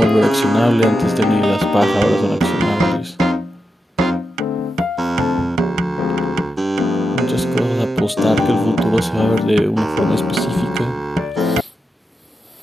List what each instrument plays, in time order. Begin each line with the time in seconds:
Already playing: baritone saxophone D3, tenor saxophone G#4
0.02 grand piano C4 E4 F4 G#4, high conga, high timbale, low timbale, claves
0.22 baritone saxophone C#3, high conga
0.42 grand piano B3 D#4 F4 G#4, high conga, high timbale
0.63 high conga
0.81 baritone saxophone C3, grand piano B3 D#4 F4 G#4 G#5, high conga, high timbale, low timbale, claves
1.02 grand piano D#5, high conga
1.22 grand piano A#3 D4 D#4 G4, high conga, high timbale, claves
1.42 tenor saxophone D#4, high conga
1.61 grand piano A#3 D4 D#4 G4, high conga, high timbale, low timbale
1.81 baritone saxophone G2, tenor saxophone G4, high conga
2.01 grand piano A#3 D4 D#4 F4, high conga, low conga, high timbale, claves
2.21 high conga
2.40 baritone saxophone F2, grand piano A#3 D4 D#4 G4, tenor saxophone G4, high conga, high timbale, low timbale
2.60 tenor saxophone F4, high conga, high timbale, claves
2.80 baritone saxophone F2, grand piano C4 D#4 F4, tenor saxophone F4, high conga, high timbale, claves
3.19 baritone saxophone F2, grand piano C4 D#4 F4, tenor saxophone F4, high conga, high timbale, claves
3.98 baritone saxophone F2, grand piano C4 D#4 F4, tenor saxophone F4, high conga, high timbale, claves
4.38 grand piano D3 A3 C4, high conga, high timbale
4.59 high conga
4.78 grand piano F5, high conga, high timbale, low timbale
4.98 baritone saxophone F2, high conga
5.18 grand piano D3 A3 C4 A5, high conga, low conga, high timbale
5.38 high conga, low conga
5.58 baritone saxophone D2, high conga, high timbale, low timbale
5.78 high conga, high timbale
5.98 grand piano F3 G#3 C4, high conga
6.18 high conga, high timbale
6.37 high conga, high timbale, low timbale
6.57 baritone saxophone G2, high conga
6.78 grand piano F3 A3 B3, high conga, high timbale
6.99 high conga
7.17 baritone saxophone C3, high conga, high timbale, low timbale
7.38 high conga
7.58 high conga, high timbale
7.78 high conga
7.98 grand piano D#5, high conga, high timbale, low timbale
8.17 baritone saxophone G2, grand piano D#3 F3 A#3 D4, high conga
8.37 grand piano G5, high conga, low conga, high timbale
8.58 high conga
8.77 baritone saxophone E2, high conga, high timbale, low timbale
8.98 high conga, high timbale
9.18 grand piano G3 A#3 D4, high conga
9.37 high conga, high timbale
9.58 high conga, high timbale, low timbale
9.76 baritone saxophone D#2, high conga
9.97 grand piano F3 G3 C#4, high conga, high timbale
10.17 high conga
10.36 baritone saxophone D2, high conga, high timbale, low timbale
10.56 high conga
10.76 high conga, high timbale, claves
10.96 high conga
11.16 grand piano D5, high conga, high timbale, low timbale
11.36 baritone saxophone A2, grand piano F3 A3 C4, high conga
11.56 grand piano F5, high conga, low conga, high timbale, claves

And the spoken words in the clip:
volver accionable, antes tenía ideas paja, ahora son accionables. Muchas cosas, apostar que el futuro se va a ver de una forma específica.